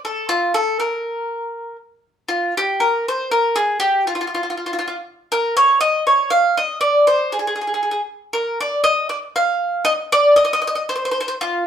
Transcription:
0.05 A4
0.29 F4
0.54 A4
0.80 A#4
2.29 F4
2.57 G4
2.80 A#4
3.08 C5
3.31 A#4
3.56 G#4
3.80 G4
4.07 F4
4.15 F4
4.21 F4
4.27 F4
4.35 F4
4.43 F4
4.50 F4
4.57 F4
4.66 F4
4.73 F4
4.79 F4
4.88 F4
5.32 A#4
5.57 C#5
5.81 D#5
6.07 C#5
6.30 F5
6.57 D#5
6.81 D5
7.07 C5
7.32 G#4
7.39 G#4
7.47 G#4
7.56 G#4
7.61 G#4
7.67 G#4
7.74 G#4
7.83 G#4
7.91 G#4
8.33 A#4
8.61 D5
8.84 D#5
9.09 D5
9.36 F5
9.85 D#5
10.12 D5
10.36 D#5
10.45 D#5
10.53 D#5
10.62 D#5
10.67 D#5
10.75 D#5
10.89 C5
10.96 C5
11.05 C5
11.11 C5
11.21 C5
11.28 C5
11.41 F4

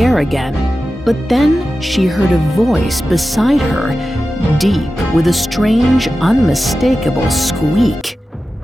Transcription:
Already playing: F1 G#3 C4 F4 G#4 C5 F5
0.00 F1 F2 C4 G#4
0.27 F1 F2 C4, taiko mid
0.54 C2 G3 C4 D#4 G4 C5 D#5, taiko
0.82 C2 C4, taiko mid
1.10 C2 C3 C4 D#4
1.37 C2 C4 G4
1.65 C3, taiko mid
1.93 C2 C4 D#4
2.20 C2 C4 G4, taiko
2.48 C2 C4, taiko mid
2.76 D1 D2 A#3 C4 F4 A#4 F5, taiko
3.03 D2 C4 D4, taiko mid
3.31 D2 D3 C4 F4
3.58 D2 C4 A#4
3.88 D3 A#3, taiko mid
4.15 D2 C4 F4, taiko low-mid
4.43 D2 C4 A#4, taiko low-mid
4.71 D2 C4 D4, taiko low
4.98 F1 F2 G#3 C4 F4 G#4 C5 F5, taiko
5.26 F1 F2 C4, taiko mid
5.54 F1 F2 F3 C4 F4
5.81 F1 F2 C4 G#4
6.09 F3, taiko mid
6.37 F1 F2 C4 F4
6.65 F1 F2 C4 G#4, taiko
6.93 F1 F2 C4, taiko mid
7.21 F1 F2 C4 G#4, taiko
7.49 F1 F2 C4, taiko mid
7.76 F1 F2 F3 C4 F4

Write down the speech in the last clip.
air again, but then she heard a voice beside her, deep with a strange, unmistakable squeak.